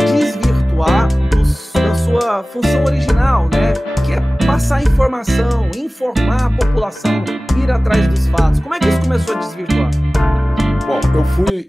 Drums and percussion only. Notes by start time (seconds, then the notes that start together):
0.00 closed hi-hat
0.21 cross-stick, closed hi-hat
0.43 closed hi-hat
0.88 closed hi-hat
1.10 closed hi-hat
1.31 kick, cross-stick, closed hi-hat
1.76 closed hi-hat
1.98 closed hi-hat
2.21 closed hi-hat
2.64 closed hi-hat
2.86 closed hi-hat
3.08 kick, cross-stick, closed hi-hat
3.53 closed hi-hat
3.75 cross-stick, closed hi-hat
3.97 closed hi-hat
4.41 closed hi-hat
4.63 closed hi-hat
4.85 kick, cross-stick, closed hi-hat
5.30 closed hi-hat
5.51 closed hi-hat
5.73 closed hi-hat
6.17 closed hi-hat
6.39 closed hi-hat
6.61 kick, cross-stick, closed hi-hat
7.05 closed hi-hat
7.27 cross-stick, closed hi-hat
7.49 closed hi-hat
7.94 closed hi-hat
8.16 closed hi-hat
8.38 kick, cross-stick, closed hi-hat
8.82 closed hi-hat
9.04 closed hi-hat
9.27 closed hi-hat
9.70 closed hi-hat
9.93 closed hi-hat
10.14 kick, cross-stick, closed hi-hat
10.60 closed hi-hat
10.81 closed hi-hat
11.02 closed hi-hat